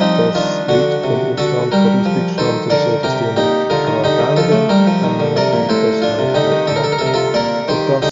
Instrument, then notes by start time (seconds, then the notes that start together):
harpsichord
0.00 F3 C4 D#4
0.35 D#3 D4 F4
0.69 D3 D4 F#4
1.04 C3
1.38 D3 F#4 A4
1.72 G3 G4 A#4
2.05 F3
2.38 D#3 A4 C5
2.70 D3 A#4 D5
3.03 C3 G4 A#4
3.36 A#2 D#4 G4
3.70 D3 F4 A#4
3.87 D#3
4.04 D3 D#4 G4
4.20 D#3
4.36 F3 F4 A4
4.52 A3
4.69 G3 G4 A#4
4.87 F3
5.04 D#3
5.20 D3
5.36 C3 A#4 D5
5.53 A#2
5.69 A2 A4 C5
6.02 D4 F4
6.19 C3
6.34 D3 D#4 G4
6.52 D#3
6.67 D3 A4
6.76 A#4
6.84 A4
6.92 A#4
6.98 C3 A4
7.06 A#4
7.14 F4 A4
7.34 A#2 A#4 D5
7.68 D#3 G4 C5
8.02 D3 D#4 G4